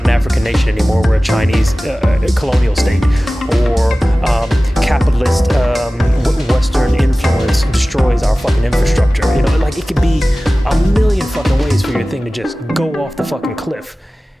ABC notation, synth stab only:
X:1
M:4/4
L:1/8
Q:"Swing 16ths" 1/4=121
K:C
V:1 name="Synth stab"
[F,G,A,CE]3 [F,G,A,CD]2 [F,G,A,CE]3 | [F,G,A,CE]3 [F,G,A,CD]2 z3 | [E,G,B,CE]3 [E,G,B,CD]2 [E,G,B,CE]3 | [E,G,B,CE]3 [E,G,B,CD]2 [E,G,B,CE]3 |
[F,G,B,DF]3 [F,G,B,DE]2 [F,G,B,DF]3 | [F,G,B,DF]3 [F,G,B,DE]2 z3 | [E,G,B,CE]3 [E,G,B,CD]2 [E,G,B,CE]3 |]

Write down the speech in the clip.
an African nation anymore. We're a Chinese uh, colonial state. Or um, capitalist um, w- Western influence destroys our fucking infrastructure. You know, like it could be a million fucking ways for your thing to just go off the fucking cliff.